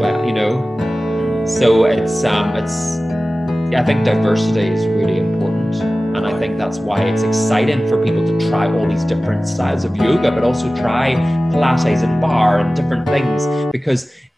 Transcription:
steel-string acoustic guitar
Already playing: A2 D3 A3 D4
0.04 F#4
0.78 E2 A3 C#4 E4
1.55 A3
1.95 E3 F#4
2.32 E2 G#3 B3 G#4
3.10 G#3
3.48 E3 G#4
3.86 A2 A3 C#4 E4
4.62 A3
5.03 E3 E4
5.41 C#4
5.80 E2 A3
6.18 C#4
6.95 A2 A3 C#4 E4
7.72 A3
8.07 E3 E4
8.45 C#4
8.83 E2
9.23 G#2
9.60 F#2
9.98 E2 G#3 B3 G#4
10.78 G#3
11.15 E3 G#4
11.54 B3
11.90 B2 G#3
12.30 B3
13.06 D3 D4 F#4

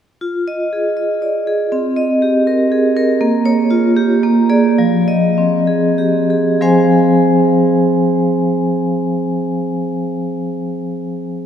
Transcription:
vibraphone
0.21 F4
0.48 D#5
0.73 G#4
0.97 D#5
1.22 D5
1.47 G#4
1.72 C4
1.96 D#5
2.22 G4
2.47 A#4
2.72 G#4
2.97 A#4
3.21 A#3
3.46 C#5
3.71 F4
3.97 G4
4.23 A#3
4.50 G#4 D5
4.78 F3
5.08 D#5
5.38 C4
5.67 G#4
5.98 G4
6.30 G#4
6.61 F3 C4 G#4 C5 F5 G#5

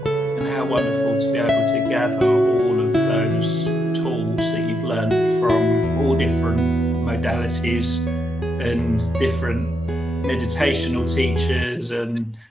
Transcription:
nylon-string guitar
Already playing: E4
0.05 C#3 A4
0.41 C#4
0.78 C#5
1.49 E5
1.85 E4
2.21 F#4
2.59 C#4
2.94 C#3 E4
3.31 E3
3.67 G#4
4.03 E4
4.38 E4
5.11 F#4
5.50 E4
5.83 E2
6.20 B3
6.58 B3
6.94 B3
7.31 B3
7.68 B3
8.07 C#5
8.42 G#4
8.78 E2
9.15 C#5
9.88 B3 G#4
10.24 B4
10.61 E4
10.98 E2
11.36 G#4

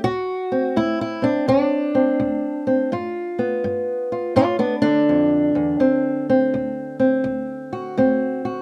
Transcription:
steel-string acoustic guitar
0.04 D2 F#4
0.52 C4
0.76 D2 E4
1.01 E4
1.22 C4 D4
1.48 D2 D4
1.95 C4
2.20 D2
2.67 C4
2.92 G2 F4
3.39 B3
3.64 G2
4.12 F4
4.36 G2 D4 F4
4.59 B3 D4
4.82 D3 D4
5.09 F2
5.55 E2
5.80 D2 C4
6.30 C4
6.54 D2
7.00 C4
7.24 D2
7.73 F#4
7.97 D2 C4
8.45 F#4

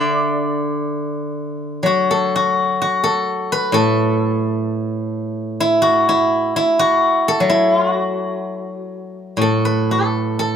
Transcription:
guzheng
Already playing: D3 D5 E5
1.83 F#3 F#4
2.11 A4
2.36 F#4
2.82 F#4
3.04 A4
3.52 B4
3.72 A2 A4
5.60 E4
5.82 F#4
6.09 E4
6.56 E4
6.79 F#4
7.28 A4
7.40 F#3
7.50 E4
7.76 F4
7.91 F#4
9.37 A2
9.41 A4
9.65 B4
9.91 A4
10.39 A4

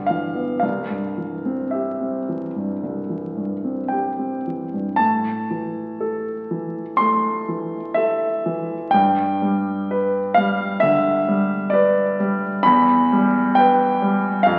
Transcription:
grand piano
Already playing: G2 D3 G5
0.06 E3 F5
0.35 B3
0.60 C2 F5
0.90 G2
1.17 E3
1.45 C4
1.71 G4 E5
2.01 C4
2.29 E3
2.56 G2
2.83 C2
3.10 E3
3.37 G2
3.64 C4
3.88 G4 G5
4.19 C4
4.47 E3
4.74 G2
4.96 A2 A5
5.50 E3
6.00 A4
6.51 E3
6.97 A3 C6
7.48 E3
7.94 A4 E5
8.46 E3
8.91 G2 G5
9.42 G3
9.91 B4
10.34 G3 F5
10.80 D3 E5
11.28 G3
11.70 B4 D5
12.20 G3
12.63 E2 B5
13.12 G3
13.55 B4 G5
14.02 G3
14.43 F2 F5

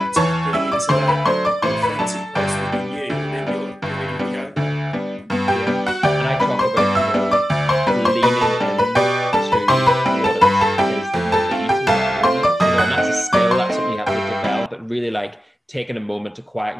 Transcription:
honky-tonk piano
Already playing: B4
0.16 E2 E3 C#5 A5 C#6
0.53 G3 C#4 E4 E5 E6
0.72 D5 D6
0.89 D2 D3 C5 C6
1.08 B4 B5
1.26 F#3 A3 D4 C5 C6
1.45 D5 D6
1.62 A1 A2 C5 C6
1.82 B4 B5
1.99 F#3 A3 D4 A4 A5
2.35 G1 G2 G4 D5 G5
2.72 G3 B3 D4
3.10 D2 D3
3.47 G3 B3 D4
3.82 G1 G2
4.19 G3 B3 D4
4.56 D2 D3
4.93 G3 B3 D4
5.30 G2 B3
5.48 G4 G5
5.67 G3 B3 D4
5.87 F#4 F#5
6.03 D2 G4 D5 G5
6.40 G3 B3 D4 B4 B5
6.59 C5 C6
6.77 G2 B3 D5 D6
6.95 E5 E6
7.14 G3 B3 D4
7.31 D5 D6
7.50 D2
7.69 C5 C6
7.87 G3 B3 D4 B4 B5
8.05 C5 C6
8.23 B2 B4 B5
8.41 A4 A5
8.60 G3 D4
8.78 B4 B5
8.95 B2 G4 D5 G5
9.33 G3 D4 A4 A5
9.52 B4 B5
9.68 C3 E4 C5 C6
9.86 B4 B5
10.05 G3 C4 E4
10.24 A4 A5
10.41 G2 B4 B5
10.61 A4 A5
10.78 G3 C4 E4 G4 G5
11.14 F2 A3
11.32 A4 A5
11.50 A3 C4 F4
11.69 G4 G5
11.87 C2 A4 F5 A5
12.23 A3 C4 F4 C5 C6
12.43 D5 D6
12.60 F#2 A3 D#5 D#6
12.78 F#5 F#6
12.97 A3 C4 D#4
13.33 F#3 D5 D6
13.51 C5 C6
13.69 A3 C4 D#4
14.06 G2 G4 E5 G5
14.44 G3 C4 E4

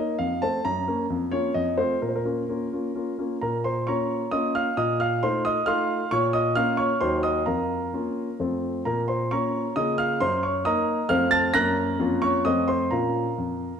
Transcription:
grand piano
Already playing: A#3 D#4 A#4 D#5
0.19 F2 F5
0.42 A3 C4 C5 A5
0.65 F#2 A#5
0.88 A#3 C#4 A#4
1.10 F2
1.31 A#3 C#4 F4 C#5
1.54 F2 D#5
1.78 A3 C4 F4 C5
2.02 A#2 A#4
2.09 C5
2.16 A#4
2.25 A#3 C#4 F4
2.49 A#3 C#4 F4
2.72 A#3 C#4 F4
2.95 A#3 C#4 F4
3.19 A#3 C#4 F4
3.41 A#2 A#4 A#5
3.64 C5 C6
3.87 A#3 C#4 F4 C#5 A#5 C#6
4.31 A#3 C#4 F4 D#5 D#6
4.55 F5 F6
4.77 A#2 D#5 D#6
5.00 F5 F6
5.23 A3 D#4 F4 C5 C6
5.45 D#5 D#6
5.66 A3 D#4 F4 F5 C6 F6
6.11 A#2 C#5 C#6
6.33 D#5 D#6
6.55 A#3 C#4 F4 F5 F6
6.77 C#5 C#6
7.01 D#2 F#3 D#4 F#4 C5 C6
7.23 D#5 D#6
7.46 F2 A#4 F5 A#5
7.94 A#3 C#4 F4
8.39 F2 A3 C4 F4
8.85 A#2 A#4 A#5
9.08 C5 C6
9.31 A#3 C#4 F4 C#5 A#5 C#6
9.76 C#3 A#3 C#4 F4 D#5 D#6
9.98 F5 F6
10.20 F#2 C5 C6
10.43 C#5 C#6
10.65 A#3 D#4 A#4 D#5 A#5 D#6
11.09 F2 A3 C4 C5 F5 F6
11.31 A5 A6
11.54 F#2 A#3 C#4 A#4 A#5 F#6 A#6
11.99 F2 A#3 C#4 F4
12.22 C#5 C#6
12.45 F2 A3 C4 F4 D#5 D#6
12.68 C5 C6
12.91 A#2 C#4 F4 A#4 F5 A#5
13.38 F2

